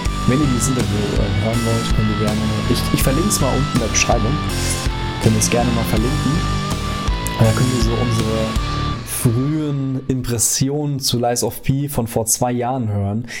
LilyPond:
<<
  \new Staff \with { instrumentName = "Lead electric guitar" } { \time 4/4 \key g \lydian \tempo 4 = 81 d''8 e''8 fis''4 e''8 e''8 cis''4 | d''8 e''8 d''4 c''8 a'8 c''4 | d''4 d''8 b'8 cis''4. d''8 | r1 | }
  \new Staff \with { instrumentName = "Clean electric guitar" } { \time 4/4 \key g \lydian r8 <g b d' g'>16 r8 <g b d' g'>16 r8. <a cis' e' a'>16 r8 <a cis' e' a'>16 r8. | r1 | r1 | r1 | }
  \new Staff \with { instrumentName = "Distorted electric guitar" } { \clef bass \time 4/4 \key g \lydian <g, d g>8 <g, d g>8 <g, d g>8 <a, e a>8 <a, e a>8 <a, e a>8 <a, e a>8 <a, e a>8 | <g, d g>8 <g, d g>8 <g, d g>8 <g, d g>8 <f, c f>8 <f, c f>8 <f, c f>8 <f, c f>8 | <g, d g>8 <g, d g>8 <g, d g>8 <a, e a>8 <a, e a>8 <a, e a>8 <a, e a>8 <d, a, d>8 | r1 | }
  \new Staff \with { instrumentName = "Distorted electric guitar" } { \clef bass \time 4/4 \key g \lydian <g, d g>8 <g, d g>8 <g, d g>8 <a, e a>8 <a, e a>8 <a, e a>8 <a, e a>8 <a, e a>8 | <g, d g>8 <g, d g>8 <g, d g>8 <g, d g>8 <f, c f>8 <f, c f>8 <f, c f>8 <f, c f>8 | <g, d g>8 <g, d g>8 <g, d g>8 <a, e a>8 <a, e a>8 <a, e a>8 <a, e a>8 <d, a, d>8 | r1 | }
  \new Staff \with { instrumentName = "Fingered electric bass" } { \clef bass \time 4/4 \key g \lydian g,,8 g,,8 b,,8 a,,8 a,,8 a,,8 cis,8 e,,8 | g,,8 g,,8 d,,8 g,,8 f,,8 f,,8 a,,8 c,8 | g,,8 g,,8 d,,8 a,,8 a,,8 a,,8 cis,8 d,,8 | r1 | }
  \new DrumStaff \with { instrumentName = "Drums" } \drummode { \time 4/4 <hho bd>4 <hho sn>8 bd8 hho8 bd8 <hho sn>4 | <hho bd>4 <hho sn>8 bd8 hho8 bd8 <hho sn>4 | <hho bd>4 <hho sn>8 bd8 hho8 bd8 <hho sn>8 <cymc bd>8 | r4 r4 r4 r4 | }
>>